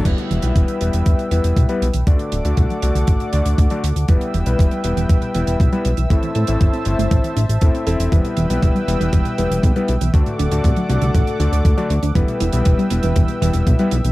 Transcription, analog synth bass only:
\new Staff \with { instrumentName = "Analog synth bass" } { \clef bass \time 4/4 \key e \minor \tempo 4 = 119 e,,16 r16 e,,16 b,,16 e,,16 r16 e,,16 e,,16 e,,16 r16 e,,16 e,,16 b,,16 r16 b,,16 b,,16 | d,16 r16 d,,16 d,16 c,16 r16 c,16 c,16 a,,16 r16 d,16 d,16 d,16 r16 d,16 d,16 | e,,16 r16 e,,16 b,,16 e,,16 r16 e,,16 e,,16 e,,16 r16 e,,16 e,,16 b,,16 r16 b,,16 b,,16 | a,,16 r16 a,16 a,,16 g,,16 r16 g,,16 g,,16 a,,16 r16 a,,16 a,,16 e,,16 r16 e,,16 e,,16 |
e,,16 r16 e,,16 b,,16 e,,16 r16 e,,16 e,,16 e,,16 r16 e,,16 e,,16 b,,16 r16 b,,16 b,,16 | d,16 r16 d,,16 d,16 c,16 r16 c,16 c,16 a,,16 r16 d,16 d,16 d,16 r16 d,16 d,16 | e,,16 r16 e,,16 b,,16 e,,16 r16 e,,16 e,,16 e,,16 r16 e,,16 e,,16 b,,16 r16 b,,16 b,,16 | }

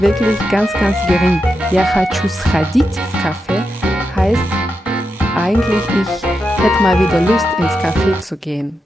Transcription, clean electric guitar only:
\new Staff \with { instrumentName = "Clean electric guitar" } { \time 4/4 \key bes \minor \tempo 4 = 175 r8 <des' f' bes'>8 <des' f' bes'>8 r8 <des' f' bes'>8 r8 <des' f' bes'>8 r8 | r8 <ees' ges' bes'>8 <ees' ges' bes'>8 r8 <ees' ges' des''>8 r8 <ees' ges' bes'>8 r8 | r8 <des' ges' bes'>8 <des' ges' bes'>8 r8 <des' ges' des''>8 r8 <des' ges' bes'>8 r8 | r8 <c' f' a'>8 <c' f' a'>8 r8 <c' f' a'>8 r8 <c' f' a'>8 r8 |
r8 <des' f' bes'>8 <des' f' bes'>8 r8 <des' f' bes'>8 r8 <des' f' c''>8 r8 | r8 <ees' ges' bes'>8 <ees' ges' c''>8 r8 <ees' ges' bes'>8 r8 <ees' ges' bes'>8 r8 | }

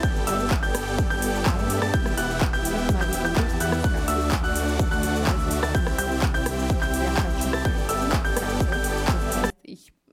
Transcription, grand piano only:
\new Staff \with { instrumentName = "Grand piano" } { \time 4/4 \key g \major \tempo 4 = 126 g'''8 e'''8 r16 g'''4 g'''8. e'''8. a'''16 | g'''8 fis'''8 r16 g'''4 g'''8 g'''16 r8 fis'''8 | fis'''8 e'''8 r16 fis'''4 fis'''8. e'''8. a'''16 | g'''8 g'''8 r16 g'''4 g'''8. g'''8. a'''16 |
g'''8 e'''8 r16 g'''4 g'''8. e'''8. a'''16 | }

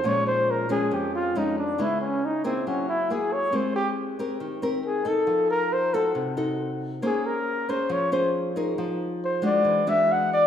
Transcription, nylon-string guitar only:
\new Staff \with { instrumentName = "Nylon-string guitar" } { \time 4/4 \key bes \dorian \tempo 4 = 137 << { <f aes des'>4. <f aes des'>4. <f aes des'>8 r8 | <aes ces' fes'>4 r8 <bes fes' aes'>4. <bes fes' aes'>4 | <c' g' bes'>4. <c' g' bes'>4 <c' g' bes'>4 <ees' a'>8~ | <ees' a'>4. <ees' ges' a'>4 <ees' ges' a'>4. |
<des' aes' c''>4. <des' aes' c''>4 <des' aes' c''>4 <ees' aes' bes'>8~ | <ees' aes' bes'>4. <aes d' ges'>4 <gis d' fis'>4. | } \\ { bes,2 f,2 | des2 ges2 | aes2 ees2 | f2 c2 |
bes2 f2 | f2 e2 | } >> }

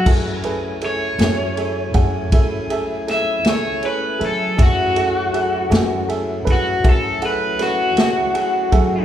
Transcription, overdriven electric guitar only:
\new Staff \with { instrumentName = "Overdriven electric guitar" } { \time 12/8 \key fis \minor \tempo 4. = 53 r4 cis''2. e''8 cis''8 b'8 a'8 | fis'2 r8 fis'8 a'8 b'8 fis'2 | }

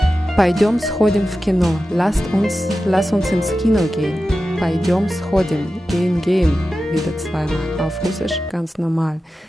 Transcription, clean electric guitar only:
\new Staff \with { instrumentName = "Clean electric guitar" } { \time 4/4 \key ees \minor \tempo 4 = 113 ges''8 f''4 ees''4 r4. | r8 c''4 d''8 c''8 a'4 g'8 | ges'8 aes'4 bes'4 r4. | r8 bes'4 aes'8 bes'8 d''4 ees''8 | }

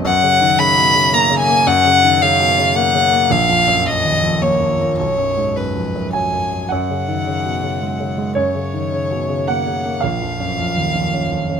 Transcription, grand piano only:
<<
  \new Staff \with { instrumentName = "Grand piano" } { \time 3/4 \key dis \minor \tempo 4 = 109 r2. | r2. | r2. | r2 gis''4 |
fis''2. | cis''2 fis''4 | eis''2. | }
  \new Staff \with { instrumentName = "Grand piano" } { \clef bass \time 3/4 \key dis \minor \tuplet 3/2 { fis,8 cis8 dis8 cis8 b,8 cis8 ais8 cis8 ais8 } | \tuplet 3/2 { fis,8 cis8 dis8 cis8 b,8 cis8 ais8 cis8 ais8 } | \tuplet 3/2 { ais,,8 eis,8 fis,8 eis,8 dis,8 eis,8 ais8 eis,8 ais8 } | \tuplet 3/2 { b,,8 fis,8 gis,8 fis,8 eis,8 fis,8 fis8 fis,8 fis8 } |
\tuplet 3/2 { fis,8 cis8 dis8 cis8 b,8 cis8 gis8 cis8 gis8 } | \tuplet 3/2 { fis,8 cis8 dis8 cis8 b,8 cis8 ais8 cis8 ais8 } | \tuplet 3/2 { ais,,8 eis,8 fis,8 eis,8 dis,8 eis,8 cis'8 eis,8 cis'8 } | }
>>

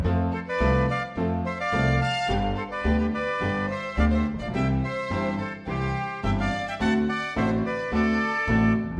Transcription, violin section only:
\new Staff \with { instrumentName = "Violin section" } { \time 4/4 \key c \major \tempo 4 = 107 r8 a'16 b'8. d''8 r8 c''16 d''8. f''8 | r8 a'16 b'8 g'16 b'4 c''8 d''16 c''8 d''16 | e''8 c''4 a'8 g'4 e''16 d''8 e''16 | fis''8 d''8 c''8 b'8 a'4. r8 | }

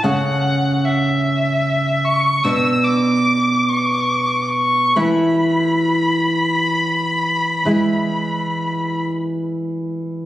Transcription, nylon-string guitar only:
\new Staff \with { instrumentName = "Nylon-string guitar" } { \time 12/8 \key e \mixolydian \tempo 4. = 46 <cis a cis'>2. <b, b d'>2. | <e a e'>2. <e gis e'>2. | }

